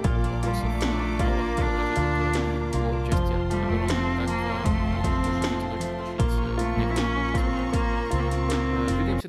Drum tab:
HH |xxx-x-x-x-x-x-x-|x-x-x-x-x-xxx-x-|x-x-x-x-x-xxx-x-|
SD |----o-------o---|----o------oo---|----o------oo---|
BD |o-----o-o-------|o-------o-o-----|o-----o-o-------|